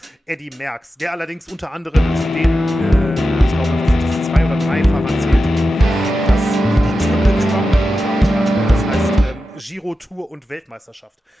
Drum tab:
CC |--------|--------|--------|--------|
HH |x-x-x-x-|-x-x-x-x|-x-x-x-x|-x-x-x-x|
SD |--------|--------|--------|--------|
BD |--------|o-o-o-o-|o-o-o-o-|o-o-o-o-|

CC |------x-|
HH |-x-x-x--|
SD |--o-----|
BD |o-o-o-o-|